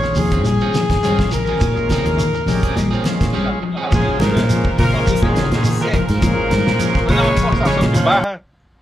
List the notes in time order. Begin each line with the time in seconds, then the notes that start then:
Already playing: A#1 D#3 G#3 C#4 F4 C#5
0.03 muted clean electric guitar stroke, snare, high conga, shekere
0.15 D#2 F3 G#4, muted clean electric guitar stroke, open hi-hat, high conga, low conga, shekere
0.31 C4 C#4 G#4, kick, closed hi-hat, shekere
0.44 A#2 G3, muted clean electric guitar stroke, snare, closed hi-hat, shekere
0.60 F3 C4 C#4 G#4, shekere
0.74 F3, muted clean electric guitar stroke, snare, closed hi-hat, high conga, shekere
0.90 G#1, kick, snare, closed hi-hat, shekere
1.03 F3 G3 G#3 C4 C#4 F4 G#4, snare, closed hi-hat, shekere
1.19 muted clean electric guitar stroke, kick, snare, shekere
1.32 A#1 F3 A#4, muted clean electric guitar stroke, closed hi-hat, low conga, shekere
1.46 C4 C#4 G#4, high conga, shekere
1.60 A#2 D#3 C#4 G#4, kick, closed hi-hat, shekere
1.76 G#3 C#4 F4, muted clean electric guitar stroke, shekere
1.89 C#3 F3 C4 C#4 G#4, kick, snare, closed hi-hat, high conga, shekere
2.04 D#2 G#3 C#4 F4, muted clean electric guitar stroke, closed hi-hat, low conga, shekere
2.18 D#3, closed hi-hat, high conga, shekere
2.33 muted clean electric guitar stroke, high conga, shekere
2.46 A#1 F3 G#3 C#4 G4, muted clean electric guitar stroke, snare, open hi-hat, high conga, low conga, shekere
2.63 C4 G#4, muted fingered electric bass stroke, kick, closed hi-hat, shekere
2.76 A#2 G3, muted clean electric guitar stroke, snare, closed hi-hat, high conga, shekere
2.91 F3 C4 C#4 G#4, shekere
3.04 F3 G#3 C#4 F4, muted clean electric guitar stroke, snare, closed hi-hat, high conga, shekere
3.20 A#2, kick, snare, closed hi-hat, shekere
3.33 F3 G3 C4 C#4 G#4
3.49 muted clean electric guitar stroke
3.62 F3, muted clean electric guitar stroke
3.77 C4 C#4 G#4
3.91 A#2 F3 G#3 C#4 F4 G#4, kick, crash, shekere
3.95 G#2 C#3
4.07 muted fingered electric bass stroke
4.20 G#2 A#2 G3 A#4, snare, closed hi-hat, high conga, shekere
4.25 F3
4.36 A#2, snare, closed hi-hat
4.49 F3 G#3 C#4 F4, snare, closed hi-hat, shekere
4.64 kick, high conga
4.78 A#2 C#3 F3 A#4, kick, open hi-hat, high conga, low conga, shekere
4.93 G#3 C#4 F4
5.06 F3, kick, closed hi-hat, shekere
5.22 G#2 A#2 G#3 C#4 F4 G#4, kick, high conga
5.27 D#3
5.35 C#3, muted fingered electric bass stroke, snare, closed hi-hat, low conga, shekere
5.52 G#2 A#2 D#3 G#4, snare, closed hi-hat
5.63 D#3, closed hi-hat, high conga, shekere
5.80 A#2 F3 A#4, snare
5.92 A#2 F3 A#4, kick, closed hi-hat, high conga, low conga, shekere
6.09 G#2, closed hi-hat
6.21 A#2 F3 G#3 C#4 F4, kick, closed hi-hat, low conga, shekere
6.39 muted fingered electric bass stroke
6.50 G#2 G3, snare, closed hi-hat, high conga, shekere
6.67 A#2, snare
6.79 F3 G#3 C#4 F4, closed hi-hat, shekere
6.95 kick, snare, high conga
7.08 A#2 C#3 G#3 C#5, kick, open hi-hat, high conga, low conga, shekere
7.23 G#3 C#4 F4, closed hi-hat
7.36 F3, kick, closed hi-hat, shekere
7.52 A#2 F3 G#3 C#4 F4 A#4, kick, high conga
7.65 C#3 G#3 C#5, muted fingered electric bass stroke, snare, closed hi-hat, shekere
7.81 A#2, snare, closed hi-hat
7.94 D#3 F3 C#4 F5, closed hi-hat, high conga, shekere
8.11 snare